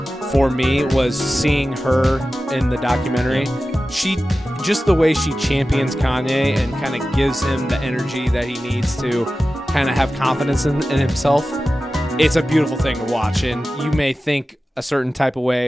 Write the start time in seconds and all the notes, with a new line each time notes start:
Already playing: A#3 F#4 C#5 E6
0.06 F#3 E4, open hi-hat, cabasa
0.21 G#3 F#4, cabasa, shaker
0.35 C#3 F#3 A#3, kick, cabasa, shaker
0.49 A#3 C#4, shaker
0.63 E2 E4 F#4, open hi-hat, cabasa
0.77 F#2 G#3 C#4 E4 F#4 C#5, cabasa, shaker
0.90 C#3 F#3 A#3, kick, snare, cabasa, shaker
1.07 C#4, shaker
1.19 F#3 G#3 C#4 E4 F#4 A#4, open hi-hat, cabasa
1.33 B3 C#4 D#4 F#4 A#4, cabasa, shaker
1.48 B1 A#3 B3 D#4 C#6, kick, cabasa, shaker
1.63 B3, shaker
1.76 C#4, open hi-hat, cabasa
1.91 F#2 D#4, cabasa, shaker
2.04 A#3, kick, snare, cabasa, shaker
2.19 B2 B3 C#4, shaker
2.32 B3 C#4, open hi-hat, cabasa
2.47 C#4 D#4, cabasa, shaker
2.60 B2 A#3 B3, kick, cabasa, shaker
2.75 B3 C#4 D#4 F#4 A#4, shaker
2.88 D#2 B3 C#4 D#4 F#4 B4 A#5, snare, open hi-hat, cabasa
3.04 B2 D#4, muted fingered electric bass stroke, cabasa, shaker
3.17 B2 A#3 B3, kick, snare, cabasa, shaker
3.33 B3, shaker
3.46 B3 C#4, open hi-hat, cabasa
3.61 D#4, cabasa, shaker
3.74 B1 G#3 G#4 F#5, kick, cabasa, shaker
3.89 A#3, open hi-hat, shaker
4.02 B3, open hi-hat, cabasa
4.17 F#2 D#4, cabasa, shaker
4.31 G#3, kick, snare, cabasa, shaker
4.45 B2 A#3, shaker
4.59 G#3 B3, open hi-hat, cabasa
4.74 A#3 D#4, cabasa, shaker
4.88 B2 G#3, kick, cabasa, shaker
5.02 A#3 C#4, shaker
5.16 D#2 B3 G#4, snare, open hi-hat, cabasa
5.30 G#2 G#3 A#3 D#4 F#4 B5, cabasa, shaker
5.44 B2 B3 F#4, kick, snare, cabasa, shaker
5.59 F#4, shaker
5.72 G#3 B3 D#4 F#4 A#4, open hi-hat, cabasa
5.86 E3 G#3 C#4 D#4 B4, cabasa, shaker
6.00 C#2 G#3 C#4 B5 E6, kick, cabasa, shaker
6.15 B3, shaker
6.28 C#4, open hi-hat, cabasa
6.44 G#2 E4, cabasa, shaker
6.57 G#3, kick, snare, cabasa, shaker
6.71 C#3 B3 D#4, shaker
6.85 C#4, open hi-hat, cabasa
7.00 D#4 E4, cabasa, shaker
7.13 C#3 G#3 C#4, kick, cabasa, shaker
7.28 G#3 B3 C#4 D#4 E4 F#4 B4, shaker
7.42 E2 E3 G#3 C#4 D#4 B4 C#5, snare, open hi-hat, cabasa
7.56 C#3 G#3, muted fingered electric bass stroke, cabasa, shaker
7.70 C#3 G#3 C#4, kick, snare, cabasa, shaker
7.85 B3, shaker
7.98 F#3 E4 F#4 A#5, open hi-hat, cabasa
8.13 F#4, cabasa, shaker
8.26 C#2 F#3 A#3, kick, cabasa, shaker
8.42 C#4, open hi-hat, shaker
8.55 E4, open hi-hat, cabasa
8.70 G#2 F#4, cabasa, shaker
8.83 A#3, kick, snare, cabasa, shaker
8.98 C#3 G#3 C#4, shaker
9.11 F#3 E4, open hi-hat, cabasa
9.26 G#3 F#4, cabasa, shaker
9.40 C#3 F#3 A#3, kick, cabasa, shaker
9.55 A#3 C#4, shaker
9.68 E2 E4 F#4, open hi-hat, cabasa
9.82 F#2 G#3 A#3 C#4 E4 F#4 C#5, cabasa, shaker
9.96 C#3 F#3 A#3, kick, snare, cabasa, shaker
10.11 C#4, shaker
10.24 F#3 G#3 C#4 E4 F#4 A#4, open hi-hat, cabasa
10.38 B3 C#4 D#4 F#4 A#4, cabasa, shaker
10.53 B1 A#3 B3 D#4 C#5, kick, cabasa, shaker
10.68 B3, shaker
10.81 C#4, open hi-hat, cabasa
10.96 F#2 D#4, cabasa, shaker
11.10 A#3, kick, snare, cabasa, shaker
11.24 B2 B3 C#4, shaker
11.38 B3 C#4, open hi-hat, cabasa
11.52 C#4 D#4, cabasa, shaker
11.66 B2 A#3 B3, kick, cabasa, shaker
11.80 B3 C#4 D#4 F#4 A#4, shaker
11.93 D#2 B3 C#4 D#4 F#4 B4 A#5, snare, open hi-hat, cabasa
12.09 B2 A#3, muted fingered electric bass stroke, cabasa, shaker
12.22 B2 A#3 B3, kick, snare, cabasa, shaker
12.38 B3, shaker
12.51 B3 C#4, open hi-hat, cabasa
12.66 D#4, cabasa, shaker
12.79 B1 G#3 B3 D#4 F#4 G#4 A#4 F#5, kick, cabasa, shaker
12.94 A#3, open hi-hat, shaker
13.07 B3, open hi-hat, cabasa
13.22 F#2 D#4, cabasa, shaker
13.36 G#3, kick, snare, cabasa, shaker
13.51 B2 A#3, shaker
13.64 G#3 B3, open hi-hat, cabasa
13.79 A#3 D#4, cabasa, shaker
13.93 F#2 F#3 A#3 C#4 F#4 E5, kick, high tom, cabasa, shaker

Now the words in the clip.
for me was seeing her in the documentary. Yeah. She just the way she champions Kanye and kind of gives him the energy that he needs to kind of have confidence in, in himself. It's a beautiful thing to watch, and you may think a certain type of way